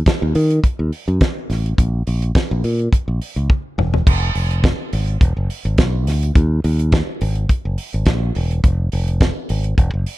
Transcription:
0.06 kick, snare, closed hi-hat
0.22 fingered electric bass D#2
0.35 fingered electric bass D#3, open hi-hat
0.50 closed hi-hat
0.64 kick, closed hi-hat
0.79 fingered electric bass D#2
0.93 open hi-hat
1.08 fingered electric bass F#2, closed hi-hat
1.21 kick, snare, closed hi-hat
1.50 fingered electric bass A1, snare, open hi-hat
1.66 closed hi-hat
1.78 fingered electric bass A#1, kick, closed hi-hat
2.07 fingered electric bass A#1, open hi-hat
2.22 closed hi-hat
2.35 kick, snare, closed hi-hat
2.51 fingered electric bass A#1
2.64 fingered electric bass A#2, open hi-hat
2.79 closed hi-hat
2.93 kick, closed hi-hat
3.08 fingered electric bass A#1
3.22 open hi-hat
3.36 fingered electric bass C#2, closed hi-hat
3.50 kick, high tom
3.78 fingered electric bass E1, mid tom
3.94 floor tom
4.07 fingered electric bass F1, kick, crash
4.35 fingered electric bass F1, open hi-hat
4.51 closed hi-hat
4.64 kick, snare, closed hi-hat
4.93 fingered electric bass G#1, open hi-hat
5.07 closed hi-hat
5.21 fingered electric bass E1, kick, closed hi-hat
5.37 fingered electric bass F#1
5.50 open hi-hat
5.65 fingered electric bass G#1, closed hi-hat
5.78 fingered electric bass B1, kick, snare, closed hi-hat
6.07 fingered electric bass D2, snare, open hi-hat
6.23 closed hi-hat
6.35 fingered electric bass D#2, kick, closed hi-hat
6.64 fingered electric bass D#2, open hi-hat
6.79 closed hi-hat
6.92 kick, snare, closed hi-hat
7.21 fingered electric bass G#1, open hi-hat
7.35 closed hi-hat
7.49 kick, closed hi-hat
7.65 fingered electric bass F#1
7.78 open hi-hat
7.93 fingered electric bass G#1, closed hi-hat
8.06 fingered electric bass A#1, kick, snare, closed hi-hat
8.35 fingered electric bass E1, open hi-hat
8.51 closed hi-hat
8.64 fingered electric bass F1, kick, closed hi-hat
8.92 fingered electric bass F1, open hi-hat
9.08 closed hi-hat
9.21 kick, snare, closed hi-hat
9.49 fingered electric bass G#1, open hi-hat
9.64 closed hi-hat
9.78 fingered electric bass E1, kick, closed hi-hat
9.94 fingered electric bass F#1
10.06 open hi-hat

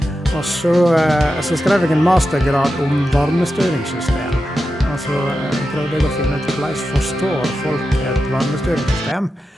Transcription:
0.02 tine electric piano G2, overdriven electric guitar G2 D3, steel-string acoustic guitar G4 B4, kick, closed hi-hat
0.06 steel-string acoustic guitar D4
0.25 tine electric piano C2, overdriven electric guitar C3 G3 C4, steel-string acoustic guitar C3 E3 G3 C4, kick, closed hi-hat
0.29 steel-string acoustic guitar E4 C5
0.48 tine electric piano C2, overdriven electric guitar C3 G3 C4, steel-string acoustic guitar E4 C5, closed hi-hat
0.53 steel-string acoustic guitar G3 C4
0.71 tine electric piano C3, overdriven electric guitar C3 G3, steel-string acoustic guitar G3 C4 E4, snare
0.76 steel-string acoustic guitar C5
0.85 snare
0.96 tine electric piano E2, overdriven electric guitar C3 G3, steel-string acoustic guitar C4 E4 C5, snare
1.01 steel-string acoustic guitar G3
1.09 snare
1.20 tine electric piano F2, overdriven electric guitar F2 C3 F3, steel-string acoustic guitar F3 A3 C4 F4 A4, kick, crash
1.26 tonewheel organ C5
1.45 tine electric piano F2, overdriven electric guitar F2 C3 F3, steel-string acoustic guitar A4
1.49 steel-string acoustic guitar C4 F4
1.56 snare
1.67 tine electric piano F2, overdriven electric guitar F2 C3 F3, steel-string acoustic guitar A3, snare, open hi-hat
1.72 steel-string acoustic guitar C4 F4 A4, tonewheel organ A4
1.93 tine electric piano F2, overdriven electric guitar F2 C3 F3, steel-string acoustic guitar C4 F4 A4
2.16 tine electric piano F2, overdriven electric guitar F2 C3 F3, steel-string acoustic guitar F3 C4, tonewheel organ A4, kick, open hi-hat
2.20 steel-string acoustic guitar A3 F4 A4
2.41 tine electric piano F2, overdriven electric guitar F2 C3 F3, steel-string acoustic guitar A4, kick
2.45 steel-string acoustic guitar C4 F4
2.64 tine electric piano F2, overdriven electric guitar F2 C3, steel-string acoustic guitar A3 C4 F4, snare, open hi-hat
2.68 overdriven electric guitar F3, steel-string acoustic guitar A4
2.88 tine electric piano F2, overdriven electric guitar F2 C3 F3, steel-string acoustic guitar C4 F4 A4, tonewheel organ G4
3.12 tine electric piano F2, overdriven electric guitar F2 C3 F3, steel-string acoustic guitar F3 A3 C4 F4 A4, kick, open hi-hat
3.36 tine electric piano F2, overdriven electric guitar F2 C3 F3, steel-string acoustic guitar C4 F4 A4
3.60 tine electric piano F2, overdriven electric guitar F2 C3 F3, steel-string acoustic guitar A3 C4 F4 A4, tonewheel organ F4, snare, open hi-hat
3.83 overdriven electric guitar F2 C3 F3, tine electric piano F2, steel-string acoustic guitar C4 F4 A4
4.08 overdriven electric guitar F2 C3 F3, tine electric piano F2, steel-string acoustic guitar F3 A3 C4 F4, tonewheel organ F4, kick, open hi-hat
4.12 steel-string acoustic guitar A4
4.32 tine electric piano F2, overdriven electric guitar F2 C3 F3, steel-string acoustic guitar F4 A4, kick
4.36 steel-string acoustic guitar C4
4.56 tine electric piano F2, overdriven electric guitar F2 C3 F3, steel-string acoustic guitar A3, snare, open hi-hat
4.61 steel-string acoustic guitar C4 F4 A4
4.80 tine electric piano C2, overdriven electric guitar C3 G3 C4, steel-string acoustic guitar C4 E4 C5, kick
4.85 steel-string acoustic guitar G3
5.04 tine electric piano C2, overdriven electric guitar C3 G3 C4, steel-string acoustic guitar C3 E3 G3 C4 E4, tonewheel organ C5, open hi-hat
5.09 steel-string acoustic guitar C5
5.28 tine electric piano C2, overdriven electric guitar C3 G3 C4, steel-string acoustic guitar C4 E4 C5
5.32 steel-string acoustic guitar G3
5.52 tine electric piano C2, overdriven electric guitar C3 G3 C4, steel-string acoustic guitar G3 C4 E4 C5, tonewheel organ A4, snare, open hi-hat
5.74 tine electric piano C2, overdriven electric guitar C3 G3 C4, steel-string acoustic guitar C4 E4 C5, tonewheel organ G4
5.80 steel-string acoustic guitar G3
6.00 tine electric piano C2, overdriven electric guitar C3 G3 C4, steel-string acoustic guitar C3 E3 G3 C4 E4 C5, kick, open hi-hat
6.23 tine electric piano C2, overdriven electric guitar C3 G3 C4, steel-string acoustic guitar E4 C5, kick
6.28 steel-string acoustic guitar G3 C4
6.48 tine electric piano C2, overdriven electric guitar C3 G3 C4, steel-string acoustic guitar G3 C4 E4 C5, snare, open hi-hat
6.72 tine electric piano C2, overdriven electric guitar C3 G3 C4, steel-string acoustic guitar G3 C4 E4 C5
6.96 tine electric piano C2, steel-string acoustic guitar C3 E3 G3 C4 E4 C5, overdriven electric guitar C3 G3 C4, kick, open hi-hat
7.19 tine electric piano C2, overdriven electric guitar C3 G3 C4, steel-string acoustic guitar G3 C4 E4 C5
7.44 tine electric piano C2, overdriven electric guitar C3 G3 C4, steel-string acoustic guitar G3 C4 E4 C5, snare, open hi-hat
7.68 tine electric piano C2, overdriven electric guitar C3 G3 C4, steel-string acoustic guitar G3 C4 E4 C5
7.91 tine electric piano C2, steel-string acoustic guitar C3 E3 G3 C4 E4 C5, overdriven electric guitar C3 G3 C4, kick, open hi-hat
8.15 tine electric piano C2, overdriven electric guitar C3 G3 C4, steel-string acoustic guitar G3 C4 E4 C5, kick
8.40 tine electric piano C2, overdriven electric guitar C3 G3 C4, steel-string acoustic guitar G3 C4 E4 C5, snare, open hi-hat
8.63 tine electric piano B1, overdriven electric guitar C3 G3 C4, steel-string acoustic guitar E4 C5, kick
8.67 steel-string acoustic guitar G3 C4
8.76 snare
8.87 tine electric piano A1, overdriven electric guitar A2 E3 A3 C4 E4, steel-string acoustic guitar A2 E3 A3 C4 E4 A4, tonewheel organ A4, kick, crash

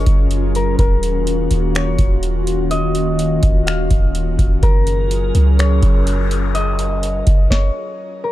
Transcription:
Already playing: ambient pad F#3 C#4 F4 G#4 A#4, harp C#5 D#5
0.07 808-style bass F#1, kick, closed hi-hat
0.31 closed hi-hat
0.55 harp A#4, closed hi-hat
0.79 808-style bass D#1, ambient pad D#3 A#3 F#4, harp A#4, kick, closed hi-hat
1.03 closed hi-hat
1.27 closed hi-hat
1.51 808-style bass D#1, closed hi-hat
1.75 harp C#5, finger snap, closed hi-hat
1.99 808-style bass D#1, kick, closed hi-hat
2.23 closed hi-hat
2.47 closed hi-hat
2.71 harp D#5, closed hi-hat
2.95 closed hi-hat
3.19 closed hi-hat
3.43 808-style bass D#1, kick, closed hi-hat
3.67 harp F5, finger snap, closed hi-hat
3.91 808-style bass D#1, kick, closed hi-hat
4.15 closed hi-hat
4.39 808-style bass D#1, kick, closed hi-hat
4.63 808-style bass F#1, ambient pad F#3 C#4 G#4 A#4, harp A#4, kick, closed hi-hat, noise sweep
4.87 closed hi-hat
5.11 closed hi-hat
5.35 808-style bass C#2, closed hi-hat
5.59 harp C#5, finger snap, closed hi-hat
5.83 808-style bass F#1, kick, closed hi-hat
6.07 closed hi-hat
6.31 closed hi-hat
6.55 harp D#5, closed hi-hat
6.79 closed hi-hat
7.03 closed hi-hat
7.27 808-style bass F#1, kick, closed hi-hat
7.50 harp C#5, kick, snare
8.24 harp A#4

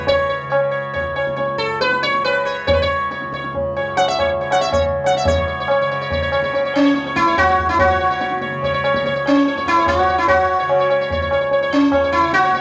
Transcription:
Already playing: tanpura C#2 F#2 C#3
0.07 sitar C#5, tabla tin, tabla ge
0.29 sitar C#5
0.42 tanpura C#3
0.50 sitar C#5, tabla na
0.71 sitar C#5
0.93 sitar C#5, tabla tin, tabla ge
0.99 tanpura C#2
1.16 sitar C#5, tabla na
1.27 tabla ke
1.36 sitar C#5, tabla tin
1.55 tanpura F#2, sitar A4
1.81 sitar B4, tabla te
1.93 tabla te
2.03 sitar C#5, tabla ke
2.10 tanpura C#3
2.14 tabla te
2.24 sitar B4, tabla na
2.45 sitar C#5
2.65 tanpura C#3, sitar C#5, tabla tin, tabla ge
2.73 sitar B4
2.82 sitar C#5
3.11 sitar C#5, tabla te
3.21 tanpura C#2, tabla te
3.33 sitar C#5, tabla ke
3.44 tabla te
3.55 tabla tin, tabla ge
3.76 tanpura F#2, sitar C#5, tabla na
3.97 sitar F#5, tabla na
4.08 sitar E5, tabla te
4.19 sitar C#5, tabla na, tabla ge
4.32 tanpura C#3
4.41 sitar C#5
4.51 sitar F#5, tabla na
4.61 sitar E5, tabla te
4.72 sitar C#5, tabla na, tabla ge
4.85 tanpura C#3
5.04 sitar F#5, tabla na
5.15 sitar E5, tabla te
5.25 tanpura F#2, sitar C#5, tabla tin, tabla ge
5.39 sitar C#5
5.48 sitar C#5
5.60 sitar C#5
5.68 sitar C#5, tabla na
5.79 tanpura C#3, sitar C#5
5.92 sitar C#5
6.01 sitar C#5
6.10 sitar C#5, tabla tin, tabla ge
6.22 sitar C#5
6.32 tanpura C#3, sitar C#5, tabla na
6.42 sitar C#5, tabla ke
6.53 sitar C#5, tabla tin
6.65 sitar C#5
6.74 sitar C#4, tabla na
6.85 tanpura C#2, sitar C#5
6.95 sitar C#5, tabla te
7.06 sitar C#5, tabla te
7.16 sitar E4, tabla ke
7.27 sitar C#5, tabla te
7.38 sitar F#4, tabla na, tabla ge
7.43 tanpura F#2
7.49 sitar C#5
7.59 tabla ge
7.69 sitar E4
7.79 sitar F#4, tabla tin, tabla ge
7.90 sitar C#5
7.95 tanpura C#3
8.00 sitar C#5
8.10 sitar C#5
8.21 sitar C#5, tabla te
8.31 tabla te
8.41 sitar C#5, tabla ke
8.48 tanpura C#3, tabla te
8.63 sitar C#5, tabla tin, tabla ge
8.74 sitar C#5
8.84 sitar C#5, tabla na
8.94 sitar C#5, tabla ke
9.02 tanpura C#2, sitar C#5, tabla tin
9.16 sitar C#5
9.26 sitar C#4, tabla na
9.37 sitar C#5
9.46 sitar C#5, tabla te
9.55 tanpura F#2, sitar C#5, tabla te
9.66 sitar E4, tabla ke
9.76 sitar C#5, tabla te
9.86 sitar F#4, tabla na, tabla ge
9.98 sitar C#5
10.08 tanpura C#3, sitar C#5, tabla ge
10.18 sitar E4
10.28 sitar F#4, tabla tin, tabla ge
10.40 sitar C#5
10.59 tanpura C#3, sitar C#5
10.69 tabla na
10.80 sitar C#5
10.90 sitar C#5, tabla na
11.01 sitar C#5
11.10 sitar C#5, tabla tin, tabla ge
11.16 tanpura C#2
11.22 sitar C#5
11.31 sitar C#5, tabla na
11.41 sitar C#5
11.51 sitar C#5, tabla tin
11.63 sitar C#5
11.68 tanpura F#2
11.73 sitar C#4
11.92 sitar C#5, tabla na, tabla ge
12.04 sitar C#5
12.12 sitar E4, tabla ge
12.19 tanpura C#3
12.23 sitar C#5
12.33 sitar F#4, tabla te
12.43 sitar C#5, tabla te
12.53 sitar C#5, tabla ke

